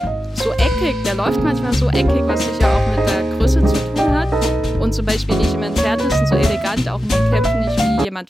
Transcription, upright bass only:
X:1
M:4/4
L:1/8
Q:"Swing" 1/4=178
K:Ab
V:1 name="Upright bass" clef=bass
A,,,4 =A,,,3 z | B,,,2 D,,2 E,,4 | A,,,2 E,,2 C,,2 B,,,2 | =B,,,3 _B,,, G,,,4 |
[K:E] E,,2 D,,2 C,,2 E,,2 | B,,,2 A,,,2 ^A,,,2 =D,,2 |]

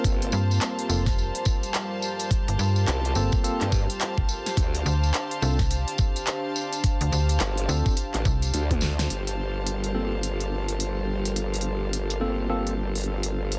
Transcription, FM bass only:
X:1
M:4/4
L:1/16
Q:"Swing 16ths" 1/4=106
K:Gm
V:1 name="FM bass" clef=bass
z2 G,,2 z2 F,,,3 z6 z | z G,,, G,,2 z2 G,,, z8 z | z2 D,,2 z2 C,,3 z6 z | z D,, D,,2 z2 D,, z3 C,,2 z4 |
z16 | z16 |]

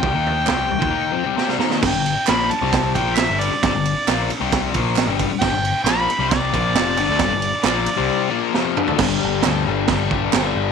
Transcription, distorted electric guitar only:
X:1
M:4/4
L:1/16
Q:1/4=134
K:C
V:1 name="Distorted electric guitar" clef=bass
[C,G,] [_E,_B,_E]3 [C,G,C]2 [C,G,] [E,B,] [E,B,E]2 [F,C] [C,G,] [CG] [C,G,] [E,B,E]2 | [G,,D,] [G,,D,]2 z [_B,,F,_B,]2 z [C,G,C]3 [B,,F,B,]3 [G,,D,G,]2 z | [G,,D,] [G,,D,]2 z [_B,,F,_B,]2 z [C,G,C]3 [B,,F,B,]3 [G,,D,G,]2 z | [G,,D,] [G,,D,]2 z [_B,,F,_B,]2 z [C,G,C]3 [B,,F,B,]2 [F,,C,F,]2 [G,,D,] [D,A,] |
[G,,D,] [G,,D,]2 z [_B,,F,_B,]2 z [C,G,C]3 [B,,F,B,]2 [F,,C,F,]2 [G,,D,] [D,A,] | [G,,D,G,]2 [D,G,]2 [G,,D,G,]2 [D,G,]2 [G,,D,G,]2 [D,G,]2 [G,,D,G,]4 |]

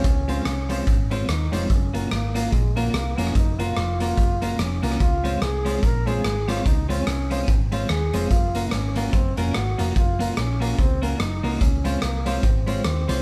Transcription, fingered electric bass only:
X:1
M:4/4
L:1/8
Q:"Swing" 1/4=145
K:Gblyd
V:1 name="Fingered electric bass" clef=bass
D,,2 C,,2 A,,,2 E,, F,,, | G,,,2 A,,,2 B,,,2 C,, F,,, | G,,,2 F,,,2 G,,,2 F,,, C,, | D,,2 C,,2 B,,,2 A,,,2 |
D,,2 C,,2 A,,,2 E,, F,,, | G,,,2 A,,,2 G,,, F,,, A,,, F,,, | G,,,2 B,,,2 D,,2 G,,, C,, | D,,2 C,,2 A,,,2 E,, C,, |]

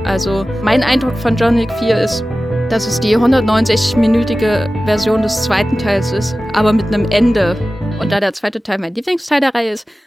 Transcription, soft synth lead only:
X:1
M:4/4
L:1/8
Q:1/4=147
K:Am
V:1 name="Soft synth lead"
A z B d2 z3 | e2 B2 B B2 A- | A z B d2 z3 | e2 B2 B3 A- |
A6 z2 |]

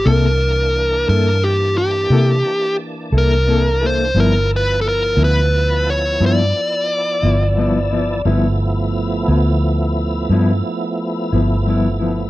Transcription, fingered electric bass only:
X:1
M:12/8
L:1/8
Q:3/8=59
K:Gmix
V:1 name="Fingered electric bass" clef=bass
C,,3 G,,3 C, z2 C,,3 | G,,,3 D,,3 G,, z2 G,,,3 | G,,,3 D,,3 G,, z2 G,,,3 |]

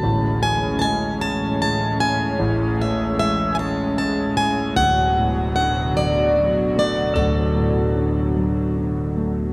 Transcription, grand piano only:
X:1
M:6/8
L:1/8
Q:3/8=51
K:A
V:1 name="Grand piano" clef=bass
[A,,,A,,] E, G, C G, E | [A,,,A,,] E, G, C G, E | [D,,,D,,] A,, D, F, D, A, | [D,,,D,,] A,, D, F, D, A, |]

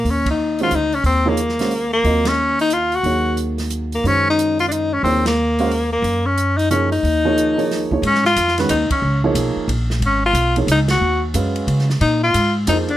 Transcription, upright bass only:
X:1
M:3/4
L:1/8
Q:"Swing" 1/4=181
K:Ebdor
V:1 name="Upright bass" clef=bass
E,,4 =D,,2 | E,,6 | E,,6 | E,,6 |
G,,6 | E,,6 | G,,6 | E,,4- E,, E,, |
[K:G#dor] G,,2 E,,2 D,, z | C,,2 B,,, z A,,,2 | G,,,2 B,,,2 C,,2 | D,,2 F,,2 C,2 |
A,,2 G,,2 E,,2 |]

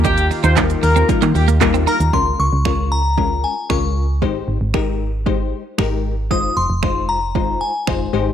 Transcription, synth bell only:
X:1
M:4/4
L:1/16
Q:1/4=115
K:Dblyd
V:1 name="Synth bell"
z12 z2 b2 | c'2 d'4 b4 a2 d'3 z | z16 | e'2 c'4 b4 a4 z2 |]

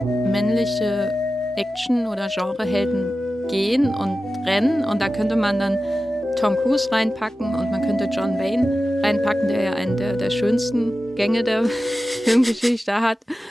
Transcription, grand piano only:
X:1
M:6/8
L:1/8
Q:3/8=48
K:Clyd
V:1 name="Grand piano"
[B,,,B,F]6 | E,, B, [EG] G,, B, [DG] | C,, B, E G B G | [K:Bm] E,, C [CG] F,, ^A, [CF] |
B,,, B, D F D F |]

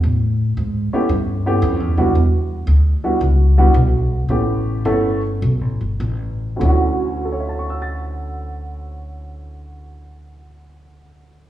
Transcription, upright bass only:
X:1
M:4/4
L:1/8
Q:"Swing" 1/4=104
K:D
V:1 name="Upright bass" clef=bass
A,,2 ^G,, z =G,,2 (3=F,, E,, C,, | E,,2 D,,2 C,,2 B,,,2 | A,,,2 G,,,2 (3B,,, A,,, G,,, A,,,2 | D,,8- |
D,,8 |]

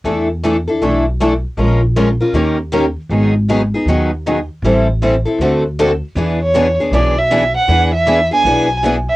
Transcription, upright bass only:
X:1
M:4/4
L:1/8
Q:"Swing" 1/4=157
K:Emix
V:1 name="Upright bass" clef=bass
E,,4 B,,,4 | ^A,,,4 ^D,,4 | G,,,4 ^D,,4 | A,,,4 D,,4 |
E,,4 B,,,4 | E,,4 B,,,4 |]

